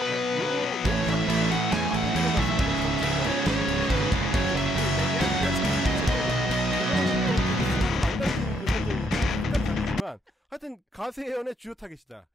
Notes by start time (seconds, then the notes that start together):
Already playing: B2 F#3 B3
0.02 B4
0.40 B2 F#3 B3
0.63 B2 F#3 B3
0.85 A1 A2 E3 A3 C#5, kick, crash
1.07 A1 E5, crash
1.27 A1 A2 E3 A3, crash
1.50 A2 E3 A3 F#5, crash
1.70 E2 A2 E3 A3 G#5, snare, crash
1.93 A1 F#5, crash
2.15 E2 A2 E3 A3, crash
2.36 B1 A2 E3 A3 E5, kick, crash
2.58 C#1 C#2 G#2 C#3 E5, kick, crash
2.79 C#1, crash
3.01 C#1 C#2 G#2 C#3 E5, crash
3.24 C#2 G#2 C#3 C#5, crash
3.46 G#1 C#2 G#2 C#3 C#5, snare, crash
3.68 C#1, crash
3.89 G#1 C#2 G#2 C#3, kick, crash
3.94 B4
4.11 F1 C#2 G#2 C#3, kick, crash
4.32 F#1 F#2 C#3 F#3 C#5, kick, crash
4.53 F#1 E5, crash
4.75 F#1 F#2 C#3 F#3, crash
4.97 F#2 C#3 F#3, crash
5.19 C#2 F#2 C#3 F#3 F#5, snare, crash
5.41 F#1 E5, crash
5.63 C#2 F#2 C#3 F#3, crash
5.85 C#2 F#2 C#3 F#3 D#5, kick, crash
6.06 B1 B2 F#3 B3 D#5, kick, crash
6.29 B1, crash
6.50 B1 B2 F#3 B3, crash
6.72 B2 F#3 B3, crash
6.92 F#2 B2 F#3 B3, snare
7.06 snare
7.14 B1
7.27 high tom
7.37 F#2 B2 F#3 B3, kick, mid tom
7.59 C2 B2 F#3 B3, floor tom
7.70 floor tom
7.80 C#1 C#2 G#2 C#3, kick, crash
8.02 G#1 G#2 D#3, kick
8.13 C#1 C#2 G#2
8.23 E1 E2 B2, snare, crash
8.34 C#1 C#2 G#2
8.67 C#1 C#2 G#2, kick, crash
8.78 C#1 C#2 G#2
8.88 C#1 C#2 G#2
9.11 D#1 D#2 A#2, snare, crash
9.22 C#1 C#2 G#2, kick
9.34 C#1 C#2 G#2
9.44 C#1 C#2 G#2
9.54 C#1 C#2 G#2, kick, crash
9.66 C#1 C#2 G#2
9.77 C#1 C#2 G#2
9.87 C#1 C#2 G#2